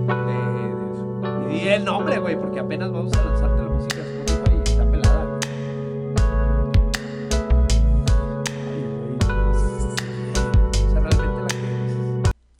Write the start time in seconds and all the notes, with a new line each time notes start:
Already playing: B2 G3 A3 F#4 A4 B4 D5
0.08 G3 F#4 A4 B4
1.22 G3 F#4 A4 D5
1.98 G3 F#4 A4 C5
2.08 C#5
3.12 A1 C#3 A3 B3 G#4 B4 C#5, kick, closed hi-hat
3.71 B1
3.90 finger snap, closed hi-hat
4.26 B1 A3 G#4 B4 E5, closed hi-hat
4.46 B1, kick
4.66 A1, closed hi-hat
5.02 A1 A3 G#4 B4 C#5, kick, closed hi-hat
5.42 finger snap, closed hi-hat
6.16 A1 A3 G#4 B4 C#5, kick, closed hi-hat
6.74 B1, kick
6.94 finger snap, closed hi-hat
7.30 B1 A3 G#4 B4 E5, closed hi-hat
7.50 B1
7.69 A1, closed hi-hat
8.06 A1 A3 G#4 B4 C#5, kick, closed hi-hat
8.46 finger snap, closed hi-hat
9.20 G1 B2 G3 A3 F#4 A4 A#4, kick, closed hi-hat
9.30 B4
9.78 A1
9.97 finger snap, closed hi-hat
10.34 A1 G3 F#4 A4 B4, closed hi-hat
10.54 A1, kick
10.73 G1, closed hi-hat
11.10 G1 G3 F#4 A4 A#4, kick, closed hi-hat
11.19 B4
11.49 finger snap, closed hi-hat
12.24 G1 G3 F#4 A4 B4, kick, closed hi-hat